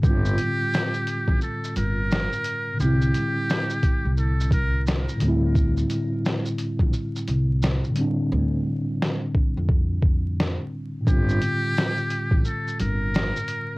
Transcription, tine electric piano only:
X:1
M:4/4
L:1/8
Q:"Swing 16ths" 1/4=87
K:Gdor
V:1 name="Tine electric piano" clef=bass
[A,,D,G,CF]8 | [A,,D,G,CE]6- [A,,D,G,CE] [A,,D,G,CE]- | [A,,D,G,CE]6- [A,,D,G,CE] [A,,D,G,CD]- | [A,,D,G,CD]6- [A,,D,G,CD] z |
[A,,D,G,CF]8 |]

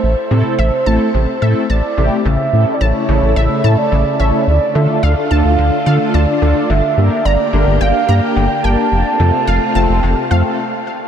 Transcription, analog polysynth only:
X:1
M:4/4
L:1/16
Q:1/4=108
K:Aphr
V:1 name="Analog polysynth"
z2 [A,CEA]2 z2 [A,CEA]2 z2 [A,CEA]2 z2 [A,CEG]2 | z2 [A,^CEA]2 z2 [A,CEA]2 z2 [A,CEA] [A,CEA]2 z [A,CEA]2 | z2 [A,DFA]2 z2 [A,DFA]2 z2 [A,DFA] [A,DFA]2 z [A,DFA]2 | z2 [B,DGB]2 z2 [B,DGB]2 z2 [B,DGB] [B,DGB]2 z [B,DGB]2 |
z2 [A,CFA]2 z2 [A,CFA]2 z2 [A,CFA] [A,CFA] z4 |]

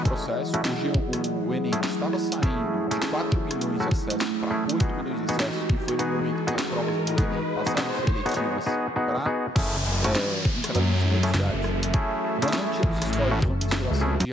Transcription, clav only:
X:1
M:4/4
L:1/16
Q:"Swing 16ths" 1/4=101
K:F#dor
V:1 name="Clav"
[A,CEG] z2 [A,CEF] z6 z [A,CEG] z4 | [A,CEG]3 [A,CEG]6 [A,CEF] z4 [A,CEG] z | [B,DFG] z2 [B,DFG] z4 [B,DFG] z2 [B,DFG] z4 | [B,DFG] z2 [B,DFG] [B,DFG] z2 [B,DFG] [B,DFG] z [B,DFG] z [B,DFG] z [B,DFG] z |
[A,CEG] z2 [A,CEF] z6 z [A,CEG] z4 | [A,CEG]3 [A,CEG]6 [A,CEF] z4 [A,CEG] z |]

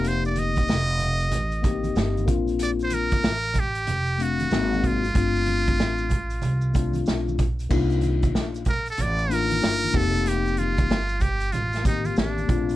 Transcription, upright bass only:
X:1
M:4/4
L:1/8
Q:"Swing 16ths" 1/4=94
K:Cdor
V:1 name="Upright bass" clef=bass
F,,,2 F,,,2 A,,,2 G,,, B,,,- | B,,,2 A,,,2 F,,,2 _A,,,2 | G,,,2 A,,,2 C,,2 =B,,,2 | C,,2 B,,,2 A,,,2 G,,, F,,,- |
F,,,2 G,,,2 A,,,2 A,,, B,,, |]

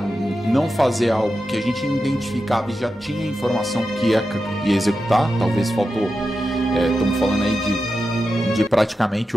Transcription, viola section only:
X:1
M:3/4
L:1/8
Q:1/4=63
K:Ab
V:1 name="Viola section"
A B c2 A B | c e e2 c d | e2 c2 B A |]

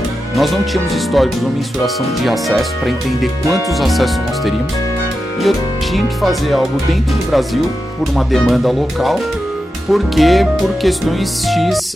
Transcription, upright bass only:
X:1
M:4/4
L:1/8
Q:"Swing" 1/4=142
K:Dbmix
V:1 name="Upright bass" clef=bass
B,,,2 =D,,2 F,,2 B,,2 | G,,2 F,,2 E,,2 D,,2 | G,,2 E,,2 D,,2 B,,,2 | A,,,2 G,,,2 B,,,2 =C,,2 |
D,,2 B,,,2 A,,,2 =C,,2 | D,,2 E,,2 F,,2 E,,2 | D,,2 C,,2 B,,,2 A,,,2 |]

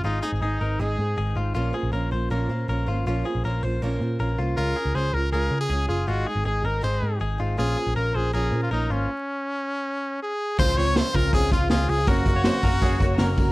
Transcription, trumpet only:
X:1
M:4/4
L:1/16
Q:1/4=160
K:Db
V:1 name="Trumpet"
E2 E2 E4 A4 z4 | z16 | z16 | B4 c2 B2 B3 A3 A2 |
G2 A2 A2 B2 c4 z4 | A4 B2 A2 A3 F E2 D2- | D12 A4 | c2 d2 c2 B2 A2 F2 F2 A2 |
G12- G2 z2 |]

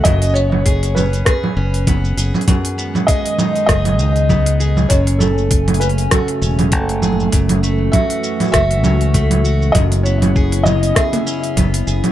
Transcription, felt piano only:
X:1
M:4/4
L:1/8
Q:"Swing 16ths" 1/4=99
K:C#m
V:1 name="Felt piano"
d c2 B B2 z2 | z2 d2 d4 | c A2 B A2 z2 | z2 e2 e4 |
d c2 d e2 z2 |]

